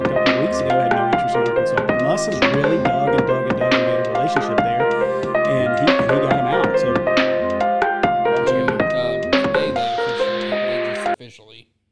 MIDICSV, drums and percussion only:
0, 0, Header, 1, 2, 480
1, 0, Start_track
1, 0, Key_signature, -4, "minor"
1, 0, Tempo, 431655
1, 1253, Time_signature, 4, 2, 24, 8
1, 12391, End_track
2, 0, Start_track
2, 0, Title_t, "Drums"
2, 54, Note_on_c, 9, 36, 104
2, 57, Note_on_c, 9, 42, 77
2, 165, Note_off_c, 9, 36, 0
2, 168, Note_off_c, 9, 42, 0
2, 294, Note_on_c, 9, 38, 121
2, 298, Note_on_c, 9, 42, 83
2, 305, Note_on_c, 9, 39, 96
2, 405, Note_off_c, 9, 38, 0
2, 410, Note_off_c, 9, 42, 0
2, 416, Note_off_c, 9, 39, 0
2, 660, Note_on_c, 9, 42, 79
2, 771, Note_off_c, 9, 42, 0
2, 777, Note_on_c, 9, 42, 81
2, 888, Note_off_c, 9, 42, 0
2, 1013, Note_on_c, 9, 42, 82
2, 1014, Note_on_c, 9, 37, 98
2, 1124, Note_off_c, 9, 42, 0
2, 1125, Note_off_c, 9, 37, 0
2, 1252, Note_on_c, 9, 42, 80
2, 1254, Note_on_c, 9, 36, 109
2, 1364, Note_off_c, 9, 42, 0
2, 1365, Note_off_c, 9, 36, 0
2, 1622, Note_on_c, 9, 42, 80
2, 1733, Note_off_c, 9, 42, 0
2, 1973, Note_on_c, 9, 37, 101
2, 1977, Note_on_c, 9, 42, 73
2, 2085, Note_off_c, 9, 37, 0
2, 2088, Note_off_c, 9, 42, 0
2, 2101, Note_on_c, 9, 36, 104
2, 2212, Note_off_c, 9, 36, 0
2, 2218, Note_on_c, 9, 42, 84
2, 2329, Note_off_c, 9, 42, 0
2, 2580, Note_on_c, 9, 42, 81
2, 2691, Note_off_c, 9, 42, 0
2, 2693, Note_on_c, 9, 38, 117
2, 2693, Note_on_c, 9, 42, 50
2, 2704, Note_on_c, 9, 39, 93
2, 2804, Note_off_c, 9, 38, 0
2, 2804, Note_off_c, 9, 42, 0
2, 2815, Note_off_c, 9, 39, 0
2, 2820, Note_on_c, 9, 36, 104
2, 2820, Note_on_c, 9, 42, 85
2, 2932, Note_off_c, 9, 36, 0
2, 2932, Note_off_c, 9, 42, 0
2, 2933, Note_on_c, 9, 46, 60
2, 2934, Note_on_c, 9, 37, 102
2, 3044, Note_off_c, 9, 46, 0
2, 3045, Note_off_c, 9, 37, 0
2, 3172, Note_on_c, 9, 42, 82
2, 3174, Note_on_c, 9, 36, 113
2, 3284, Note_off_c, 9, 42, 0
2, 3285, Note_off_c, 9, 36, 0
2, 3540, Note_on_c, 9, 36, 96
2, 3542, Note_on_c, 9, 42, 80
2, 3651, Note_off_c, 9, 36, 0
2, 3653, Note_off_c, 9, 42, 0
2, 3894, Note_on_c, 9, 36, 104
2, 3897, Note_on_c, 9, 42, 76
2, 4005, Note_off_c, 9, 36, 0
2, 4008, Note_off_c, 9, 42, 0
2, 4134, Note_on_c, 9, 38, 118
2, 4138, Note_on_c, 9, 42, 86
2, 4145, Note_on_c, 9, 39, 97
2, 4245, Note_off_c, 9, 38, 0
2, 4250, Note_off_c, 9, 42, 0
2, 4256, Note_off_c, 9, 39, 0
2, 4500, Note_on_c, 9, 42, 79
2, 4611, Note_off_c, 9, 42, 0
2, 4616, Note_on_c, 9, 42, 83
2, 4727, Note_off_c, 9, 42, 0
2, 4853, Note_on_c, 9, 37, 104
2, 4853, Note_on_c, 9, 42, 82
2, 4964, Note_off_c, 9, 42, 0
2, 4965, Note_off_c, 9, 37, 0
2, 5092, Note_on_c, 9, 42, 81
2, 5094, Note_on_c, 9, 36, 115
2, 5203, Note_off_c, 9, 42, 0
2, 5205, Note_off_c, 9, 36, 0
2, 5462, Note_on_c, 9, 42, 82
2, 5573, Note_off_c, 9, 42, 0
2, 5817, Note_on_c, 9, 42, 75
2, 5928, Note_off_c, 9, 42, 0
2, 6058, Note_on_c, 9, 42, 81
2, 6170, Note_off_c, 9, 42, 0
2, 6420, Note_on_c, 9, 42, 78
2, 6531, Note_off_c, 9, 42, 0
2, 6534, Note_on_c, 9, 38, 120
2, 6536, Note_on_c, 9, 42, 81
2, 6545, Note_on_c, 9, 39, 97
2, 6645, Note_off_c, 9, 38, 0
2, 6648, Note_off_c, 9, 42, 0
2, 6656, Note_off_c, 9, 39, 0
2, 6661, Note_on_c, 9, 36, 101
2, 6772, Note_off_c, 9, 36, 0
2, 6773, Note_on_c, 9, 42, 83
2, 6774, Note_on_c, 9, 37, 101
2, 6884, Note_off_c, 9, 42, 0
2, 6885, Note_off_c, 9, 37, 0
2, 7013, Note_on_c, 9, 42, 77
2, 7014, Note_on_c, 9, 36, 114
2, 7124, Note_off_c, 9, 42, 0
2, 7125, Note_off_c, 9, 36, 0
2, 7380, Note_on_c, 9, 36, 93
2, 7382, Note_on_c, 9, 42, 81
2, 7491, Note_off_c, 9, 36, 0
2, 7493, Note_off_c, 9, 42, 0
2, 7734, Note_on_c, 9, 36, 105
2, 7737, Note_on_c, 9, 42, 75
2, 7845, Note_off_c, 9, 36, 0
2, 7849, Note_off_c, 9, 42, 0
2, 7974, Note_on_c, 9, 38, 124
2, 7979, Note_on_c, 9, 42, 87
2, 7985, Note_on_c, 9, 39, 95
2, 8085, Note_off_c, 9, 38, 0
2, 8090, Note_off_c, 9, 42, 0
2, 8096, Note_off_c, 9, 39, 0
2, 8340, Note_on_c, 9, 42, 80
2, 8451, Note_off_c, 9, 42, 0
2, 8456, Note_on_c, 9, 42, 78
2, 8568, Note_off_c, 9, 42, 0
2, 8693, Note_on_c, 9, 42, 82
2, 8694, Note_on_c, 9, 37, 98
2, 8804, Note_off_c, 9, 42, 0
2, 8805, Note_off_c, 9, 37, 0
2, 8932, Note_on_c, 9, 42, 80
2, 8934, Note_on_c, 9, 36, 111
2, 9044, Note_off_c, 9, 42, 0
2, 9045, Note_off_c, 9, 36, 0
2, 9302, Note_on_c, 9, 42, 81
2, 9413, Note_off_c, 9, 42, 0
2, 9654, Note_on_c, 9, 37, 106
2, 9657, Note_on_c, 9, 42, 77
2, 9765, Note_off_c, 9, 37, 0
2, 9768, Note_off_c, 9, 42, 0
2, 9781, Note_on_c, 9, 36, 104
2, 9893, Note_off_c, 9, 36, 0
2, 9899, Note_on_c, 9, 42, 84
2, 10010, Note_off_c, 9, 42, 0
2, 10260, Note_on_c, 9, 42, 78
2, 10372, Note_off_c, 9, 42, 0
2, 10374, Note_on_c, 9, 38, 119
2, 10374, Note_on_c, 9, 42, 50
2, 10385, Note_on_c, 9, 39, 93
2, 10485, Note_off_c, 9, 38, 0
2, 10485, Note_off_c, 9, 42, 0
2, 10496, Note_off_c, 9, 39, 0
2, 10500, Note_on_c, 9, 42, 88
2, 10501, Note_on_c, 9, 36, 100
2, 10612, Note_off_c, 9, 36, 0
2, 10612, Note_off_c, 9, 42, 0
2, 10613, Note_on_c, 9, 37, 100
2, 10613, Note_on_c, 9, 46, 60
2, 10724, Note_off_c, 9, 46, 0
2, 10725, Note_off_c, 9, 37, 0
2, 10852, Note_on_c, 9, 42, 77
2, 10964, Note_off_c, 9, 42, 0
2, 11222, Note_on_c, 9, 42, 75
2, 11333, Note_off_c, 9, 42, 0
2, 11577, Note_on_c, 9, 42, 71
2, 11688, Note_off_c, 9, 42, 0
2, 12180, Note_on_c, 9, 42, 69
2, 12291, Note_off_c, 9, 42, 0
2, 12296, Note_on_c, 9, 42, 78
2, 12391, Note_off_c, 9, 42, 0
2, 12391, End_track
0, 0, End_of_file